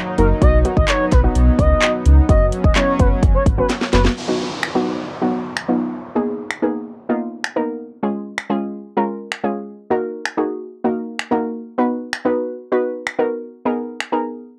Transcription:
Already playing: analog synth pad F#3 A#3 D#4
0.18 sub bass F#1, synth pluck F#3 A#3 D#4 F#4, analog synth lead A#4, closed hi-hat
0.41 sub bass B1, synth pluck F#3 B3 D#4 F#4, analog synth pad B3, analog synth lead D#5, kick, closed hi-hat
0.65 synth pluck F#3 B3 D#4 F#4, closed hi-hat
0.77 sub bass G#1, analog synth lead D#5, kick
0.88 analog synth lead C#5, clap, closed hi-hat
1.12 sub bass B1, analog synth lead B4, kick, clap, closed hi-hat
1.23 synth pluck F#3 B3 D#4 F#4
1.35 sub bass B1, closed hi-hat
1.59 sub bass C#2, analog synth lead D#5, kick, closed hi-hat
1.82 clap, closed hi-hat
2.05 sub bass C#2, closed hi-hat
2.29 sub bass F#1, synth pluck F#3 B3 C#4 F#4, analog synth pad F#3 C#4, analog synth lead D#5, kick, closed hi-hat
2.52 closed hi-hat
2.64 sub bass D#1, analog synth lead D#5, kick
2.76 synth pluck F#3 B3 C#4 E4, analog synth lead C#5, clap, closed hi-hat
2.99 sub bass F#1, synth pluck F#3 B3 C#4 F#4, analog synth lead B4, kick, closed hi-hat
3.23 sub bass F#1, kick, closed hi-hat
3.35 analog synth lead C#5
3.46 sub bass G#1, kick, closed hi-hat
3.58 synth pluck F#3 B3 C#4 F#4, analog synth lead B4
3.70 snare, clap, closed hi-hat
3.81 snare
3.93 sub bass F#1, synth pluck F#3 B3 C#4 F#4, analog synth lead B4, snare, closed hi-hat
4.05 snare
4.16 downlifter
4.28 synth pluck F#3 B3 D#4 F#4
4.63 finger snap
4.75 synth pluck F#3 B3 D#4 F#4
5.22 synth pluck F#3 B3 D#4 F#4
5.57 finger snap
5.69 synth pluck F#3 B3 D#4 F4
6.15 synth pluck A#3 B3 D#4 G#4
6.51 finger snap
6.62 synth pluck A#3 B3 D#4 G#4
7.09 synth pluck A#3 B3 D#4 F4
7.44 finger snap
7.56 synth pluck A#3 B3 D#4 A#4
8.03 synth pluck G#3 C#4 F4 G#4
8.38 finger snap
8.50 synth pluck G#3 C#4 F4 G#4
8.97 synth pluck G#3 C#4 F4 A#4
9.32 finger snap
9.44 synth pluck G#3 C#4 F4 G#4
9.90 synth pluck A#3 D#4 F#4 A#4
10.26 finger snap
10.37 synth pluck A#3 D#4 F#4 G#4
10.84 synth pluck A#3 D#4 F#4 A#4
11.19 finger snap
11.31 synth pluck A#3 D#4 F#4 A#4
11.78 synth pluck B3 D#4 F#4 B4
12.13 finger snap
12.25 synth pluck B3 D#4 F#4 B4
12.72 synth pluck B3 D#4 F#4 B4
13.07 finger snap
13.18 synth pluck B3 D#4 F#4 A#4
13.65 synth pluck B3 D#4 G#4 A#4
14.01 finger snap
14.12 synth pluck B3 D#4 G#4 A#4

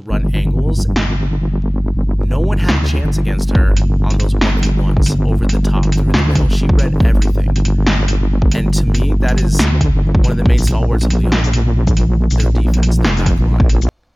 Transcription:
0.10 wobble bass G1
0.96 snare
1.95 wobble bass G1
2.69 wobble bass D2, snare
3.03 wobble bass G1
3.55 wobble bass G1, kick
3.77 closed hi-hat
4.10 closed hi-hat
4.20 closed hi-hat
4.41 snare
4.63 closed hi-hat
4.97 kick
5.06 closed hi-hat
5.40 wobble bass G1
5.49 closed hi-hat
5.83 closed hi-hat
5.92 closed hi-hat
6.14 wobble bass D2, snare
6.35 kick, closed hi-hat
6.48 wobble bass G1
6.69 kick
6.79 closed hi-hat
7.00 wobble bass G1, kick
7.22 closed hi-hat
7.56 closed hi-hat
7.65 closed hi-hat
7.87 snare
8.08 closed hi-hat
8.42 kick
8.52 closed hi-hat
8.85 wobble bass G1
8.95 closed hi-hat
9.28 closed hi-hat
9.38 closed hi-hat
9.59 wobble bass D2, snare
9.81 kick, closed hi-hat
9.93 wobble bass G1
10.15 kick
10.24 closed hi-hat
10.46 wobble bass A#1, kick
10.58 shaker
10.67 closed hi-hat
11.01 closed hi-hat
11.10 closed hi-hat
11.32 snare
11.44 shaker
11.53 closed hi-hat
11.87 kick, shaker
11.97 closed hi-hat
12.30 wobble bass A#1, shaker
12.40 closed hi-hat
12.74 closed hi-hat
12.83 closed hi-hat
13.05 wobble bass F1, snare
13.17 shaker
13.26 kick, closed hi-hat, shaker
13.39 wobble bass A#1
13.60 kick
13.69 closed hi-hat
13.82 shaker

